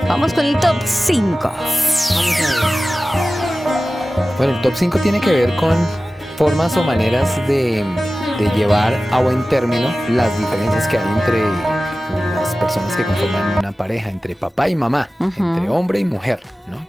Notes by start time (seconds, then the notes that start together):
Already playing: D#2 A#2 D#3
0.02 A#3, tabla tin, tabla ge
0.15 A#2
0.28 A#3, tabla ke
0.54 A#2 G#3 D#4, tabla na, tabla ge
0.83 D#4
1.05 D#3 D#4, tabla tin, tabla ge
1.33 tabla na
1.45 tabla ke
1.55 D#3, tabla na
1.60 A#3
1.85 D#4, tabla na
2.04 D#2
2.10 D#4, tabla tin, tabla ge
2.36 D#4, tabla na
2.49 tabla ke
2.54 A#2
2.62 D#4, tabla na, tabla ge
2.91 D#4
3.04 D#3
3.14 F4, tabla tin, tabla ge
3.42 D#4
3.52 D#3
3.66 C4, tabla na
3.92 D#4
4.01 D#2
4.17 D#4, tabla tin, tabla ge
4.42 A#3, tabla na
4.50 A#2
4.68 D#4, tabla te
4.94 D#4, tabla tin, tabla ge
4.99 D#3
5.19 C4, tabla te
5.45 D#3 A#3, tabla tin, tabla ge
5.70 G#3, tabla na, tabla ge
5.94 D#2
6.20 D#4
6.44 A#2 D#4, tabla tin, tabla ge
6.71 C4, tabla te
6.90 D#3
6.96 A#3, tabla tin, tabla ge
7.22 G#3, tabla na, tabla ge
7.39 D#3
7.72 D#4
7.86 D#2
7.97 D#4, tabla tin, tabla ge
8.21 C4, tabla te
8.33 A#2
8.45 A#3, tabla tin, tabla ge
8.68 G#3 D#4, tabla na, tabla ge
8.73 A#2
8.83 D#4
8.97 D#4
9.09 D#4
9.19 D#3 D#4, tabla tin, tabla ge
9.34 D#4
9.48 D#4
9.68 D#3 A#3, tabla na
9.83 D#4
9.94 D#4, tabla na
10.10 D#4
10.14 D#2
10.18 G#3, tabla tin, tabla ge
10.35 D#4
10.43 tabla na
10.47 D#4
10.57 A#2 D#4
10.67 D#3, tabla na, tabla ge
10.82 D#4
10.94 D#4
11.04 D#3 D#4
11.16 F3, tabla tin, tabla ge
11.29 D#4
11.40 D#4, tabla na
11.50 D#3 D#4
11.65 D#3, tabla na
11.79 D#4
11.92 D#4
11.96 D#2
12.13 F3, tabla tin, tabla ge
12.37 D#4, tabla na
12.43 A#2
12.51 D#4
12.61 D#4, tabla na
12.76 D#4
12.86 D#3 F3, tabla te
12.99 D#4
13.10 G#3, tabla tin, tabla ge
13.23 D#4
13.34 D#3 F3, tabla na
13.47 D#4
13.57 tabla na, tabla ge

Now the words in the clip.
Vamos con el top 5. Vamos a ver. Bueno, el top 5 tiene que ver con formas o maneras de, de llevar a buen término las diferencias que hay entre las personas que conforman una pareja, entre papá y mamá, entre hombre y mujer, ¿no?